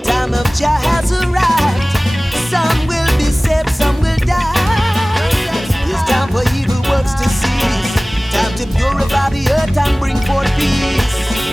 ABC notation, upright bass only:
X:1
M:4/4
L:1/8
Q:"Swing" 1/4=208
K:Bbm
V:1 name="Upright bass" clef=bass
B,,,4 F,,,2 =A,,,2 | B,,,4 F,,,3 A,,, | B,,,4 D,,2 =A,,,2 | B,,,3 =A,,, F,,,3 D,, |
E,,4 B,,,4 | E,,4 B,,,4 | G,,,2 B,,2 B,,,4 | B,,,3 A,,, F,,,3 z |
G,,,4 B,,,2 _F,,,2 | F,,,2- (3F,,, C,, E,, =A,,,2- (3A,,, C,, _C,, |]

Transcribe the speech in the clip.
time of Jah has arrived. Some will be saved, some will die. It's time for evil works to cease. Time to purify the earth and bring forth peace.